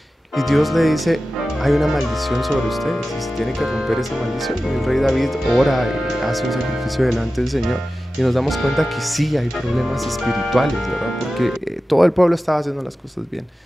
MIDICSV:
0, 0, Header, 1, 6, 480
1, 0, Start_track
1, 0, Tempo, 510638
1, 449, Time_signature, 4, 2, 24, 8
1, 10869, End_track
2, 0, Start_track
2, 0, Title_t, "Trumpet section"
2, 0, Program_c, 0, 61
2, 1257, Note_on_c, 0, 72, 72
2, 1258, Note_on_c, 0, 69, 73
2, 1258, Note_on_c, 0, 75, 66
2, 1258, Note_on_c, 0, 77, 87
2, 1361, Note_off_c, 0, 69, 0
2, 1361, Note_off_c, 0, 72, 0
2, 1361, Note_off_c, 0, 75, 0
2, 1361, Note_off_c, 0, 77, 0
2, 1733, Note_on_c, 0, 69, 81
2, 1733, Note_on_c, 0, 72, 65
2, 1735, Note_on_c, 0, 75, 71
2, 1735, Note_on_c, 0, 77, 83
2, 1838, Note_off_c, 0, 69, 0
2, 1838, Note_off_c, 0, 72, 0
2, 1839, Note_off_c, 0, 75, 0
2, 1839, Note_off_c, 0, 77, 0
2, 3654, Note_on_c, 0, 74, 73
2, 3654, Note_on_c, 0, 77, 83
2, 3655, Note_on_c, 0, 70, 70
2, 3657, Note_on_c, 0, 68, 76
2, 3758, Note_off_c, 0, 74, 0
2, 3758, Note_off_c, 0, 77, 0
2, 3759, Note_off_c, 0, 70, 0
2, 3760, Note_off_c, 0, 68, 0
2, 4131, Note_on_c, 0, 69, 86
2, 4134, Note_on_c, 0, 79, 95
2, 4135, Note_on_c, 0, 75, 78
2, 4136, Note_on_c, 0, 72, 73
2, 4237, Note_off_c, 0, 69, 0
2, 4238, Note_off_c, 0, 79, 0
2, 4239, Note_off_c, 0, 75, 0
2, 4240, Note_off_c, 0, 72, 0
2, 5097, Note_on_c, 0, 69, 83
2, 5098, Note_on_c, 0, 75, 75
2, 5100, Note_on_c, 0, 72, 81
2, 5100, Note_on_c, 0, 77, 90
2, 5541, Note_off_c, 0, 69, 0
2, 5541, Note_off_c, 0, 75, 0
2, 5542, Note_off_c, 0, 77, 0
2, 5543, Note_off_c, 0, 72, 0
2, 5583, Note_on_c, 0, 69, 78
2, 5583, Note_on_c, 0, 75, 73
2, 5583, Note_on_c, 0, 77, 89
2, 5585, Note_on_c, 0, 72, 82
2, 6182, Note_off_c, 0, 69, 0
2, 6182, Note_off_c, 0, 75, 0
2, 6183, Note_off_c, 0, 72, 0
2, 6183, Note_off_c, 0, 77, 0
2, 6217, Note_on_c, 0, 79, 77
2, 6218, Note_on_c, 0, 70, 72
2, 6218, Note_on_c, 0, 75, 65
2, 6220, Note_on_c, 0, 72, 65
2, 6431, Note_off_c, 0, 75, 0
2, 6431, Note_off_c, 0, 79, 0
2, 6432, Note_off_c, 0, 70, 0
2, 6433, Note_off_c, 0, 72, 0
2, 7171, Note_on_c, 0, 75, 70
2, 7172, Note_on_c, 0, 69, 76
2, 7172, Note_on_c, 0, 77, 81
2, 7173, Note_on_c, 0, 72, 69
2, 7387, Note_off_c, 0, 75, 0
2, 7388, Note_off_c, 0, 69, 0
2, 7388, Note_off_c, 0, 77, 0
2, 7389, Note_off_c, 0, 72, 0
2, 8131, Note_on_c, 0, 74, 57
2, 8131, Note_on_c, 0, 77, 69
2, 8133, Note_on_c, 0, 70, 57
2, 8135, Note_on_c, 0, 68, 72
2, 8347, Note_off_c, 0, 77, 0
2, 8348, Note_off_c, 0, 74, 0
2, 8349, Note_off_c, 0, 70, 0
2, 8350, Note_off_c, 0, 68, 0
2, 10869, End_track
3, 0, Start_track
3, 0, Title_t, "Saxophone section"
3, 0, Program_c, 1, 65
3, 305, Note_on_c, 1, 69, 74
3, 307, Note_on_c, 1, 60, 80
3, 311, Note_on_c, 1, 75, 94
3, 315, Note_on_c, 1, 65, 80
3, 898, Note_off_c, 1, 69, 0
3, 899, Note_off_c, 1, 60, 0
3, 901, Note_off_c, 1, 75, 0
3, 902, Note_off_c, 1, 65, 0
3, 1290, Note_on_c, 1, 58, 75
3, 1291, Note_on_c, 1, 74, 87
3, 1292, Note_on_c, 1, 63, 76
3, 1292, Note_on_c, 1, 67, 73
3, 1418, Note_off_c, 1, 58, 0
3, 1419, Note_off_c, 1, 63, 0
3, 1419, Note_off_c, 1, 67, 0
3, 1419, Note_off_c, 1, 74, 0
3, 1438, Note_on_c, 1, 63, 80
3, 1450, Note_on_c, 1, 65, 77
3, 1450, Note_on_c, 1, 72, 87
3, 1451, Note_on_c, 1, 57, 78
3, 1859, Note_off_c, 1, 63, 0
3, 1865, Note_off_c, 1, 65, 0
3, 1865, Note_off_c, 1, 72, 0
3, 1866, Note_off_c, 1, 57, 0
3, 1873, Note_on_c, 1, 74, 69
3, 1902, Note_off_c, 1, 74, 0
3, 1916, Note_on_c, 1, 75, 98
3, 1917, Note_on_c, 1, 60, 91
3, 1918, Note_on_c, 1, 69, 84
3, 1920, Note_on_c, 1, 65, 92
3, 2381, Note_off_c, 1, 75, 0
3, 2382, Note_off_c, 1, 60, 0
3, 2383, Note_off_c, 1, 65, 0
3, 2383, Note_off_c, 1, 69, 0
3, 2402, Note_on_c, 1, 65, 82
3, 2403, Note_on_c, 1, 58, 88
3, 2405, Note_on_c, 1, 68, 80
3, 2406, Note_on_c, 1, 74, 97
3, 2865, Note_off_c, 1, 58, 0
3, 2865, Note_off_c, 1, 65, 0
3, 2866, Note_off_c, 1, 68, 0
3, 2866, Note_off_c, 1, 74, 0
3, 2892, Note_on_c, 1, 70, 79
3, 2898, Note_on_c, 1, 56, 70
3, 2903, Note_on_c, 1, 62, 69
3, 2903, Note_on_c, 1, 65, 69
3, 3317, Note_off_c, 1, 70, 0
3, 3321, Note_off_c, 1, 56, 0
3, 3323, Note_off_c, 1, 62, 0
3, 3323, Note_off_c, 1, 65, 0
3, 3351, Note_on_c, 1, 72, 92
3, 3352, Note_on_c, 1, 65, 73
3, 3352, Note_on_c, 1, 68, 78
3, 3354, Note_on_c, 1, 58, 71
3, 3786, Note_off_c, 1, 65, 0
3, 3786, Note_off_c, 1, 72, 0
3, 3787, Note_off_c, 1, 68, 0
3, 3788, Note_off_c, 1, 58, 0
3, 3836, Note_on_c, 1, 56, 75
3, 3837, Note_on_c, 1, 65, 77
3, 3841, Note_on_c, 1, 70, 89
3, 3843, Note_on_c, 1, 62, 79
3, 4269, Note_off_c, 1, 56, 0
3, 4269, Note_off_c, 1, 65, 0
3, 4271, Note_off_c, 1, 70, 0
3, 4272, Note_off_c, 1, 62, 0
3, 4337, Note_on_c, 1, 60, 82
3, 4341, Note_on_c, 1, 69, 90
3, 4343, Note_on_c, 1, 63, 77
3, 4347, Note_on_c, 1, 53, 71
3, 5114, Note_off_c, 1, 60, 0
3, 5116, Note_off_c, 1, 69, 0
3, 5117, Note_off_c, 1, 63, 0
3, 5119, Note_off_c, 1, 53, 0
3, 5137, Note_on_c, 1, 63, 78
3, 5141, Note_on_c, 1, 57, 79
3, 5144, Note_on_c, 1, 65, 77
3, 5144, Note_on_c, 1, 72, 94
3, 7033, Note_off_c, 1, 63, 0
3, 7036, Note_off_c, 1, 57, 0
3, 7037, Note_off_c, 1, 65, 0
3, 7037, Note_off_c, 1, 72, 0
3, 7988, Note_on_c, 1, 68, 81
3, 7992, Note_on_c, 1, 77, 92
3, 7995, Note_on_c, 1, 62, 78
3, 7995, Note_on_c, 1, 70, 73
3, 8580, Note_off_c, 1, 68, 0
3, 8581, Note_off_c, 1, 77, 0
3, 8583, Note_off_c, 1, 62, 0
3, 8583, Note_off_c, 1, 70, 0
3, 8951, Note_on_c, 1, 68, 65
3, 8952, Note_on_c, 1, 75, 85
3, 8955, Note_on_c, 1, 60, 74
3, 8959, Note_on_c, 1, 65, 69
3, 8998, Note_off_c, 1, 68, 0
3, 8999, Note_off_c, 1, 75, 0
3, 9001, Note_off_c, 1, 60, 0
3, 9004, Note_off_c, 1, 65, 0
3, 9078, Note_on_c, 1, 73, 68
3, 9105, Note_off_c, 1, 73, 0
3, 9118, Note_on_c, 1, 58, 75
3, 9120, Note_on_c, 1, 65, 71
3, 9123, Note_on_c, 1, 68, 70
3, 9123, Note_on_c, 1, 74, 80
3, 9584, Note_off_c, 1, 58, 0
3, 9584, Note_off_c, 1, 65, 0
3, 9586, Note_off_c, 1, 68, 0
3, 9586, Note_off_c, 1, 74, 0
3, 9593, Note_on_c, 1, 70, 92
3, 9598, Note_on_c, 1, 65, 81
3, 9601, Note_on_c, 1, 74, 94
3, 9606, Note_on_c, 1, 79, 104
3, 10029, Note_off_c, 1, 70, 0
3, 10031, Note_off_c, 1, 65, 0
3, 10033, Note_off_c, 1, 74, 0
3, 10036, Note_off_c, 1, 79, 0
3, 10077, Note_on_c, 1, 70, 88
3, 10078, Note_on_c, 1, 77, 94
3, 10080, Note_on_c, 1, 62, 80
3, 10081, Note_on_c, 1, 68, 80
3, 10543, Note_off_c, 1, 70, 0
3, 10544, Note_off_c, 1, 77, 0
3, 10545, Note_off_c, 1, 62, 0
3, 10545, Note_off_c, 1, 68, 0
3, 10553, Note_on_c, 1, 65, 73
3, 10557, Note_on_c, 1, 58, 68
3, 10563, Note_on_c, 1, 68, 70
3, 10564, Note_on_c, 1, 72, 73
3, 10869, Note_off_c, 1, 58, 0
3, 10869, Note_off_c, 1, 65, 0
3, 10869, Note_off_c, 1, 68, 0
3, 10869, Note_off_c, 1, 72, 0
3, 10869, End_track
4, 0, Start_track
4, 0, Title_t, "Grand piano"
4, 0, Program_c, 2, 0
4, 768, Note_on_c, 2, 57, 55
4, 771, Note_on_c, 2, 55, 60
4, 771, Note_on_c, 2, 60, 51
4, 773, Note_on_c, 2, 65, 61
4, 776, Note_on_c, 2, 63, 53
4, 1217, Note_off_c, 2, 57, 0
4, 1218, Note_off_c, 2, 55, 0
4, 1218, Note_off_c, 2, 60, 0
4, 1219, Note_off_c, 2, 65, 0
4, 1220, Note_off_c, 2, 63, 0
4, 1246, Note_on_c, 2, 55, 63
4, 1249, Note_on_c, 2, 57, 54
4, 1249, Note_on_c, 2, 63, 54
4, 1249, Note_on_c, 2, 67, 69
4, 1250, Note_on_c, 2, 60, 54
4, 1390, Note_off_c, 2, 55, 0
4, 1391, Note_off_c, 2, 57, 0
4, 1391, Note_off_c, 2, 63, 0
4, 1391, Note_off_c, 2, 67, 0
4, 1392, Note_off_c, 2, 60, 0
4, 2369, Note_on_c, 2, 56, 48
4, 2370, Note_on_c, 2, 58, 41
4, 2370, Note_on_c, 2, 60, 44
4, 2372, Note_on_c, 2, 62, 46
4, 2378, Note_on_c, 2, 65, 53
4, 2658, Note_off_c, 2, 56, 0
4, 2658, Note_off_c, 2, 58, 0
4, 2658, Note_off_c, 2, 60, 0
4, 2659, Note_off_c, 2, 62, 0
4, 2663, Note_off_c, 2, 65, 0
4, 5248, Note_on_c, 2, 55, 54
4, 5248, Note_on_c, 2, 57, 44
4, 5249, Note_on_c, 2, 63, 47
4, 5251, Note_on_c, 2, 60, 47
4, 5251, Note_on_c, 2, 65, 57
4, 5538, Note_off_c, 2, 55, 0
4, 5538, Note_off_c, 2, 57, 0
4, 5538, Note_off_c, 2, 63, 0
4, 5539, Note_off_c, 2, 60, 0
4, 5539, Note_off_c, 2, 65, 0
4, 6047, Note_on_c, 2, 55, 57
4, 6053, Note_on_c, 2, 60, 54
4, 6054, Note_on_c, 2, 58, 55
4, 6054, Note_on_c, 2, 62, 54
4, 6056, Note_on_c, 2, 63, 68
4, 6190, Note_off_c, 2, 55, 0
4, 6193, Note_off_c, 2, 60, 0
4, 6194, Note_off_c, 2, 58, 0
4, 6194, Note_off_c, 2, 62, 0
4, 6195, Note_off_c, 2, 63, 0
4, 7975, Note_on_c, 2, 60, 52
4, 7977, Note_on_c, 2, 56, 53
4, 7978, Note_on_c, 2, 58, 56
4, 7978, Note_on_c, 2, 62, 50
4, 7980, Note_on_c, 2, 65, 65
4, 8115, Note_off_c, 2, 60, 0
4, 8116, Note_off_c, 2, 56, 0
4, 8116, Note_off_c, 2, 58, 0
4, 8116, Note_off_c, 2, 62, 0
4, 8117, Note_off_c, 2, 65, 0
4, 9890, Note_on_c, 2, 62, 50
4, 9896, Note_on_c, 2, 56, 56
4, 9896, Note_on_c, 2, 58, 55
4, 9897, Note_on_c, 2, 60, 50
4, 9904, Note_on_c, 2, 65, 63
4, 10033, Note_off_c, 2, 62, 0
4, 10036, Note_off_c, 2, 56, 0
4, 10036, Note_off_c, 2, 58, 0
4, 10036, Note_off_c, 2, 60, 0
4, 10040, Note_off_c, 2, 65, 0
4, 10394, Note_on_c, 2, 58, 51
4, 10396, Note_on_c, 2, 62, 50
4, 10396, Note_on_c, 2, 65, 68
4, 10397, Note_on_c, 2, 56, 56
4, 10399, Note_on_c, 2, 60, 51
4, 10869, Note_off_c, 2, 56, 0
4, 10869, Note_off_c, 2, 58, 0
4, 10869, Note_off_c, 2, 60, 0
4, 10869, Note_off_c, 2, 62, 0
4, 10869, Note_off_c, 2, 65, 0
4, 10869, End_track
5, 0, Start_track
5, 0, Title_t, "Upright bass"
5, 0, Program_c, 3, 32
5, 432, Note_on_c, 3, 29, 78
5, 1362, Note_off_c, 3, 29, 0
5, 1398, Note_on_c, 3, 36, 74
5, 2324, Note_off_c, 3, 36, 0
5, 2368, Note_on_c, 3, 34, 81
5, 3290, Note_off_c, 3, 34, 0
5, 3327, Note_on_c, 3, 29, 75
5, 4249, Note_off_c, 3, 29, 0
5, 4278, Note_on_c, 3, 29, 84
5, 4728, Note_off_c, 3, 29, 0
5, 4760, Note_on_c, 3, 39, 84
5, 5210, Note_off_c, 3, 39, 0
5, 5242, Note_on_c, 3, 33, 80
5, 6167, Note_off_c, 3, 33, 0
5, 6205, Note_on_c, 3, 36, 80
5, 7129, Note_off_c, 3, 36, 0
5, 7170, Note_on_c, 3, 41, 71
5, 8091, Note_off_c, 3, 41, 0
5, 8124, Note_on_c, 3, 34, 77
5, 9049, Note_off_c, 3, 34, 0
5, 9084, Note_on_c, 3, 29, 79
5, 10009, Note_off_c, 3, 29, 0
5, 10033, Note_on_c, 3, 34, 75
5, 10869, Note_off_c, 3, 34, 0
5, 10869, End_track
6, 0, Start_track
6, 0, Title_t, "Drums"
6, 447, Note_on_c, 9, 51, 59
6, 541, Note_off_c, 9, 51, 0
6, 927, Note_on_c, 9, 44, 50
6, 927, Note_on_c, 9, 51, 64
6, 1021, Note_off_c, 9, 44, 0
6, 1021, Note_off_c, 9, 51, 0
6, 1406, Note_on_c, 9, 51, 52
6, 1500, Note_off_c, 9, 51, 0
6, 1884, Note_on_c, 9, 44, 56
6, 1884, Note_on_c, 9, 51, 68
6, 1978, Note_off_c, 9, 44, 0
6, 1978, Note_off_c, 9, 51, 0
6, 2208, Note_on_c, 9, 51, 42
6, 2302, Note_off_c, 9, 51, 0
6, 2366, Note_on_c, 9, 51, 58
6, 2460, Note_off_c, 9, 51, 0
6, 2845, Note_on_c, 9, 44, 52
6, 2845, Note_on_c, 9, 51, 69
6, 2939, Note_off_c, 9, 44, 0
6, 2939, Note_off_c, 9, 51, 0
6, 3169, Note_on_c, 9, 51, 44
6, 3263, Note_off_c, 9, 51, 0
6, 3335, Note_on_c, 9, 51, 59
6, 3429, Note_off_c, 9, 51, 0
6, 3813, Note_on_c, 9, 44, 44
6, 3813, Note_on_c, 9, 51, 70
6, 3907, Note_off_c, 9, 44, 0
6, 3907, Note_off_c, 9, 51, 0
6, 4141, Note_on_c, 9, 51, 44
6, 4235, Note_off_c, 9, 51, 0
6, 4296, Note_on_c, 9, 51, 57
6, 4390, Note_off_c, 9, 51, 0
6, 4777, Note_on_c, 9, 44, 46
6, 4777, Note_on_c, 9, 51, 68
6, 4871, Note_off_c, 9, 44, 0
6, 4871, Note_off_c, 9, 51, 0
6, 5091, Note_on_c, 9, 49, 75
6, 5092, Note_on_c, 9, 36, 80
6, 5185, Note_off_c, 9, 49, 0
6, 5186, Note_off_c, 9, 36, 0
6, 5731, Note_on_c, 9, 44, 51
6, 5731, Note_on_c, 9, 51, 70
6, 5825, Note_off_c, 9, 44, 0
6, 5825, Note_off_c, 9, 51, 0
6, 6060, Note_on_c, 9, 51, 43
6, 6154, Note_off_c, 9, 51, 0
6, 6208, Note_on_c, 9, 51, 54
6, 6302, Note_off_c, 9, 51, 0
6, 6687, Note_on_c, 9, 44, 57
6, 6687, Note_on_c, 9, 51, 58
6, 6781, Note_off_c, 9, 44, 0
6, 6781, Note_off_c, 9, 51, 0
6, 7016, Note_on_c, 9, 51, 47
6, 7110, Note_off_c, 9, 51, 0
6, 7174, Note_on_c, 9, 51, 61
6, 7268, Note_off_c, 9, 51, 0
6, 7654, Note_on_c, 9, 44, 51
6, 7654, Note_on_c, 9, 51, 64
6, 7748, Note_off_c, 9, 44, 0
6, 7748, Note_off_c, 9, 51, 0
6, 7967, Note_on_c, 9, 49, 72
6, 7970, Note_on_c, 9, 36, 77
6, 8061, Note_off_c, 9, 49, 0
6, 8064, Note_off_c, 9, 36, 0
6, 8609, Note_on_c, 9, 44, 51
6, 8609, Note_on_c, 9, 51, 66
6, 8703, Note_off_c, 9, 44, 0
6, 8703, Note_off_c, 9, 51, 0
6, 8934, Note_on_c, 9, 51, 70
6, 9028, Note_off_c, 9, 51, 0
6, 9413, Note_on_c, 9, 38, 52
6, 9507, Note_off_c, 9, 38, 0
6, 9574, Note_on_c, 9, 44, 53
6, 9574, Note_on_c, 9, 51, 58
6, 9668, Note_off_c, 9, 44, 0
6, 9668, Note_off_c, 9, 51, 0
6, 9894, Note_on_c, 9, 51, 44
6, 9988, Note_off_c, 9, 51, 0
6, 10052, Note_on_c, 9, 51, 59
6, 10146, Note_off_c, 9, 51, 0
6, 10534, Note_on_c, 9, 44, 55
6, 10534, Note_on_c, 9, 51, 58
6, 10628, Note_off_c, 9, 44, 0
6, 10628, Note_off_c, 9, 51, 0
6, 10869, End_track
0, 0, End_of_file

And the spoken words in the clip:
Y Dios le dice, hay una maldición sobre ustedes y se tiene que romper esa maldición. Y el rey David ora y hace un sacrificio delante del Señor y nos damos cuenta que sí hay problemas espirituales, ¿verdad? Porque eh, todo el pueblo estaba haciendo las cosas bien.